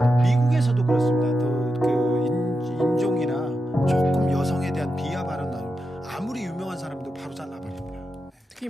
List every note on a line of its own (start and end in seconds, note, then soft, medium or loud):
0.00 3.78 B2 soft
0.88 1.78 D#4 soft
0.88 1.79 F#4 soft
0.88 1.79 B4 soft
1.81 2.76 D#4 soft
1.81 2.76 F#4 soft
1.81 2.76 B4 soft
2.79 3.79 D#4 soft
2.79 3.79 F#4 soft
2.79 3.79 B4 soft
3.74 7.57 F#2 soft
3.74 7.60 C#3 soft
3.80 7.63 C#4 soft
3.80 7.67 F#4 soft
3.87 7.70 A#4 soft
3.87 7.74 F#5 soft